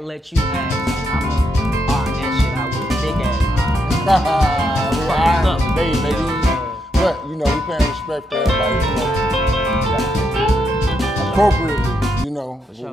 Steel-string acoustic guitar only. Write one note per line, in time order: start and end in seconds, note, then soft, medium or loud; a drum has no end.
0.37 1.38 F2 medium
0.37 1.05 C4 medium
0.55 1.56 A3 medium
0.72 1.72 F3 medium
0.72 1.22 A4 medium
1.06 1.73 C3 medium
1.06 1.39 C4 medium
1.24 1.73 G4 medium
1.40 2.41 F2 medium
1.40 2.06 C4 medium
1.58 2.39 A3 medium
1.73 2.38 F3 medium
1.73 2.23 A4 soft
2.06 2.38 C3 medium
2.06 2.40 C4 medium
2.25 2.39 A4 medium
2.41 2.74 C3 medium
2.41 3.07 E4 medium
2.75 3.40 E3 medium
2.75 3.25 G4 medium
3.07 3.39 G2 medium
3.07 3.39 E4 medium
3.26 3.40 G4 medium
3.42 4.09 A#2 medium
3.42 3.73 F3 medium
3.42 3.57 A#3 medium
3.42 4.08 D4 medium
3.42 3.74 F4 medium
3.58 4.40 A#3 soft
3.75 4.40 F3 medium
3.75 4.25 F4 medium
4.09 4.41 F2 medium
4.09 4.41 D4 medium
4.25 4.40 G4 medium
4.42 5.42 F2 medium
4.42 5.09 C4 medium
4.60 5.60 A3 medium
4.76 5.77 F3 medium
4.76 5.27 A4 medium
5.10 5.77 C3 medium
5.10 5.43 C4 medium
5.29 5.78 G4 medium
5.44 5.94 F2 medium
5.44 6.43 C4 medium
5.61 6.43 A3 medium
5.78 6.43 F3 medium
5.78 6.43 A4 medium
5.94 6.09 G2 medium
6.10 6.27 A2 medium
6.27 muted steel-string acoustic guitar stroke medium
6.44 6.50 E3 medium
6.44 6.50 G3 medium
6.44 6.50 C4 medium
6.94 7.00 E3 medium
6.94 7.00 G3 medium
6.94 7.00 C4 medium
7.45 7.51 F3 medium
7.45 7.51 A#3 loud
7.45 7.51 D4 medium
7.79 7.85 F3 medium
7.79 7.85 A#3 medium
7.79 7.85 D4 medium
8.46 muted steel-string acoustic guitar stroke medium
8.65 9.66 A3 medium
8.81 9.82 F3 soft
8.98 9.15 C4 medium
9.14 9.82 C3 medium
9.31 9.99 C4 medium
9.47 10.50 F2 medium
9.67 10.49 A3 soft
9.83 10.49 F3 medium
10.00 10.16 C4 medium
10.17 10.49 C3 medium
10.17 10.31 C4 medium
10.33 10.67 C4 medium
10.51 10.84 C3 medium
10.69 11.50 C4 medium
10.87 11.51 E3 medium
11.03 muted steel-string acoustic guitar stroke medium
11.20 11.51 G2 medium
11.20 11.36 E4 soft
11.37 11.51 E4 medium
11.53 12.03 A#2 medium
11.70 12.24 A#3 medium
11.87 12.24 F3 medium
12.04 12.20 A#2 medium
12.20 12.24 A2 medium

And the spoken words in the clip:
let you ask, and I'm gonna iron that shit out with a big ass iron. We Fuck iron up. it today, You know baby. what I'm saying? but you know, we paying respect to everybody. You know, that, that- appropriately. You know, with, sure.